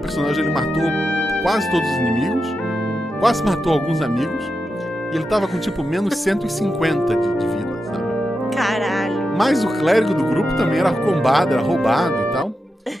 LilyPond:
<<
  \new Staff \with { instrumentName = "Trumpet" } { \time 3/4 \key bes \major \tempo 4 = 117 ees''4. g''4. | a''4. a'8 c''4 | d''4 d''4 c''4 | c''4 bes'4. r8 |
r4 d''8 bes'8 f'4 | g'4 ees'4 f'8 g'8 | ges'4 bes'4 f''8 ees''8 | d''8 c''8 bes'8 c''8 d''4 | }
  \new Staff \with { instrumentName = "Flugelhorn" } { \time 3/4 \key bes \major ees'2. | c'2 c'4 | g'4 g'4 ees'4 | d'4 d'4. r8 |
d''2 bes'4 | ees''8 d''8 c''4 bes'8 bes'8 | bes'4 bes'4 ees''8 c''8 | d''2 d''4 | }
  \new Staff \with { instrumentName = "French horn" } { \time 3/4 \key bes \major bes2. | a2 a4 | bes4 bes4 a4 | bes4 d'8 bes8 d'4 |
f'8 g'8 f'4 d'8 c'8 | bes4 c'8 bes8 d'4 | ees'4 ees'4 c'4 | bes4 c'4 bes8 r8 | }
  \new Staff \with { instrumentName = "Trombone" } { \clef bass \time 3/4 \key bes \major g2. | f2 f8 ees8 | d4 ees4 f4 | f4 f4. r8 |
d4 f4 f4 | g4 a4 g4 | ges4 f8 ees4. | d4 g4 f4 | }
  \new Staff \with { instrumentName = "Tuba" } { \clef bass \time 3/4 \key bes \major ees,2 g,4 | f,2 a,4 | g,4 c,4 f,4 | bes,,2~ bes,,8 r8 |
bes,,2.~ | bes,,2. | bes,,2.~ | bes,,2. | }
>>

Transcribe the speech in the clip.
personagem, ele matou quase todos os inimigos. Quase matou alguns amigos. E ele tava com, tipo, menos 150 de, de vida, sabe? Caralho. Mas o clérigo do grupo também era combado, era roubado e tal.